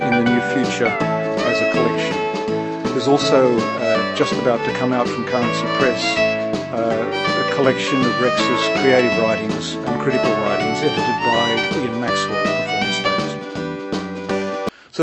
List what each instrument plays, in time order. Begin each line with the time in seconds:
Already playing: fingered electric bass D2, honky-tonk piano B3 D4 G4 B4, steel-string acoustic guitar D4 G4 B4, pedal steel guitar F#4 B4 D5 G5
0.11 steel-string acoustic guitar D4 G4 B4, pedal steel guitar G4 B4 G5, snare
0.26 fingered electric bass C#2, steel-string acoustic guitar G3 D4 G4 B4, pedal steel guitar B4 F#5, kick, snare
0.49 honky-tonk piano B3 D4 G4 B4, steel-string acoustic guitar D4 G4 B4, snare
0.56 snare
0.62 fingered electric bass B1, steel-string acoustic guitar G3 D4 G4 B4, kick, snare, hi-hat pedal
0.85 steel-string acoustic guitar D4 G4 B4, pedal steel guitar A4 E5, snare
1.00 fingered electric bass A1, steel-string acoustic guitar A2 E3 A3 C#4 E4 A4, honky-tonk piano C#4 E4 A4 C#5, pedal steel guitar A4 C#5, kick, snare
1.04 pedal steel guitar E5
1.23 steel-string acoustic guitar A3 C#4 E4 A4, snare
1.30 snare
1.37 fiddle E5, kick, snare, hi-hat pedal
1.59 steel-string acoustic guitar A3 C#4 E4 A4, snare
1.74 fingered electric bass E2, steel-string acoustic guitar A2 E3 A3 C#4 E4 A4, fiddle C#5, kick, snare
1.96 steel-string acoustic guitar A3 C#4 E4 A4, fiddle B4, snare
2.04 snare
2.10 steel-string acoustic guitar A3 C#4 E4 A4, fiddle A4, kick, snare, hi-hat pedal
2.34 snare
2.48 steel-string acoustic guitar A2 E3 A3 C#4 E4 A4, fingered electric bass A2, kick, snare
2.71 snare
2.78 snare
2.84 fingered electric bass B2, steel-string acoustic guitar A3 C#4 E4 A4, pedal steel guitar A4 C#5 E5, kick, snare, hi-hat pedal
3.07 steel-string acoustic guitar A3 C#4 E4 A4, snare
3.14 snare
3.20 steel-string acoustic guitar A2 E3 A3 C#4 E4 A4, fingered electric bass C#3, fiddle E5, kick, snare
3.43 fiddle A4, snare
3.51 snare
3.57 fingered electric bass A2, steel-string acoustic guitar A3 C#4 E4 A4, fiddle C#5, kick, snare, hi-hat pedal
3.80 fiddle E5, snare
3.88 snare
3.95 fingered electric bass G2, steel-string acoustic guitar G3 D4 G4 B4, pedal steel guitar A4 C#5, fiddle D5, kick, snare
3.99 pedal steel guitar E5
4.17 fiddle C#5, snare
4.23 pedal steel guitar G4 B4 D5, snare
4.31 fingered electric bass D2, steel-string acoustic guitar G3 D4 G4 B4, fiddle B4, kick, snare, hi-hat pedal
4.54 steel-string acoustic guitar D4 G4 B4, fiddle A4, snare
4.61 snare
4.68 fingered electric bass B1, steel-string acoustic guitar G3 D4 G4 B4, fiddle B4, kick, snare
4.91 fiddle D4, snare
4.98 snare
5.05 fingered electric bass G1, steel-string acoustic guitar G3 D4 G4 B4, fiddle G4, kick, snare, hi-hat pedal
5.28 steel-string acoustic guitar D4 G4 B4, fiddle B4, snare
5.35 snare
5.42 fingered electric bass A1, steel-string acoustic guitar A2 E3 A3 C#4 E4 C#5, pedal steel guitar E4, fiddle C#5, kick, snare
5.46 pedal steel guitar B4 D5
5.65 pedal steel guitar C#5, fiddle D5, snare
5.71 pedal steel guitar A4
5.79 fingered electric bass B1, steel-string acoustic guitar A3 C#4 E4 C#5, fiddle E5, kick, snare, hi-hat pedal
6.01 steel-string acoustic guitar A3 C#4 E4 C#5, fiddle F5, snare
6.09 snare
6.16 fingered electric bass A1, steel-string acoustic guitar A2 E3 A3 C#4 E4 C#5, fiddle E5, kick, snare
6.39 snare
6.53 fingered electric bass F#1, steel-string acoustic guitar A3 C#4 E4 C#5, kick, snare, hi-hat pedal
6.76 steel-string acoustic guitar A3 C#4 E4 C#5, snare
6.83 snare
6.90 fingered electric bass G1, steel-string acoustic guitar G3 D4 G4 B4, pedal steel guitar G4 A4 C#5, kick, snare
7.12 pedal steel guitar D5, fiddle G5, snare
7.18 pedal steel guitar B4, snare
7.26 fingered electric bass A1, steel-string acoustic guitar G3 D4 G4 B4, fiddle D5, kick, snare, hi-hat pedal
7.48 steel-string acoustic guitar D4 G4 B4, fiddle B4, snare
7.57 snare
7.64 fingered electric bass B1, steel-string acoustic guitar G3 D4 G4 B4, fiddle B4, kick, snare
7.87 fiddle C#5, muted fingered electric bass stroke, snare
7.94 snare
8.01 fingered electric bass D2, steel-string acoustic guitar G3 D4 G4 B4, fiddle D5, kick, snare, hi-hat pedal
8.24 fiddle D#5, snare
8.32 snare
8.38 steel-string acoustic guitar A2 E3 A3 C#4 E4 A4, fingered electric bass A2, honky-tonk piano E4 A4 C#5, pedal steel guitar E4 B4, fiddle C#5, kick, snare
8.42 pedal steel guitar D5
8.61 pedal steel guitar C#5, fiddle E5, snare
8.66 pedal steel guitar A4, snare
8.75 fingered electric bass G2, steel-string acoustic guitar A3 C#4 E4 A4, fiddle F#5, kick, snare, hi-hat pedal
8.98 steel-string acoustic guitar A3 C#4 E4 A4, fiddle E5, snare
9.05 snare
9.12 fingered electric bass F#2, steel-string acoustic guitar A2 E3 A3 C#4 E4 A4, kick, snare
9.35 snare
9.42 snare
9.49 fingered electric bass E2, steel-string acoustic guitar A3 C#4 E4 A4, kick, snare, hi-hat pedal
9.72 steel-string acoustic guitar A3 C#4 E4 A4, snare
9.79 snare
9.86 fingered electric bass D2, steel-string acoustic guitar D3 A3 D4 F#4 A4, honky-tonk piano F#4 A4 D5, kick, snare
10.09 fiddle E5, snare
10.17 snare
10.23 fingered electric bass C#2, steel-string acoustic guitar A3 D4 F#4 A4, pedal steel guitar E4 A4 C#5, fiddle C#5, kick, snare, hi-hat pedal
10.46 steel-string acoustic guitar D4 F#4 A4, pedal steel guitar F#4 D5, fiddle E5, snare
10.54 snare
10.60 fingered electric bass B1, steel-string acoustic guitar D3 A3 D4 F#4 A4, fiddle F#5, kick, snare
10.82 fiddle G5, snare
10.90 snare
10.97 fingered electric bass A1, steel-string acoustic guitar A3 D4 F#4 A4, fiddle A5, kick, snare, hi-hat pedal
11.19 steel-string acoustic guitar D4 F#4 A4, fiddle A#5, snare
11.27 snare
11.33 fingered electric bass G1, steel-string acoustic guitar G3 D4 G4 B4, pedal steel guitar F#4 B4 D5, honky-tonk piano G4 B4 D5, fiddle B5, kick, snare
11.54 pedal steel guitar G4, fiddle G5, snare
11.64 snare
11.71 fingered electric bass F#1, steel-string acoustic guitar G3 D4 G4 B4, kick, snare, hi-hat pedal
11.92 steel-string acoustic guitar D4 G4 B4, muted fingered electric bass stroke, snare
12.01 snare
12.07 fingered electric bass G1, steel-string acoustic guitar G3 D4 G4 B4, fiddle D5, kick, snare
12.30 fiddle D#5, snare
12.38 snare
12.45 fingered electric bass A1, steel-string acoustic guitar G3 D4 G4 B4, fiddle E5, kick, snare, hi-hat pedal
12.67 fiddle F#5, snare
12.74 snare
12.81 fingered electric bass B1, steel-string acoustic guitar G3 D4 G4 B4, fiddle G5, kick, snare
13.04 fiddle D5, snare
13.11 snare
13.18 fingered electric bass D2, steel-string acoustic guitar G3 D4 G4 B4, kick, snare, hi-hat pedal
13.41 steel-string acoustic guitar D4 G4 B4, snare
13.49 snare
13.55 fingered electric bass E2, steel-string acoustic guitar G3 D4 G4 B4, kick, snare
13.78 snare
13.92 fingered electric bass F#2, steel-string acoustic guitar G3 D4 G4 B4, kick, snare, hi-hat pedal
14.15 steel-string acoustic guitar D4 G4 B4, snare
14.22 snare
14.29 fingered electric bass G2, steel-string acoustic guitar G3 D4 G4 B4, honky-tonk piano D4 G4 B4 D5, pedal steel guitar G4 B4 D5, kick, snare, crash
14.52 steel-string acoustic guitar D4 G4 B4, muted fingered electric bass stroke, snare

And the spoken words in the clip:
in the near future as a collection. There's also uh, just about to come out from Currency Press uh, a collection of Rex's creative writings and critical writings edited by Ian Maxwell of Performance Studies. So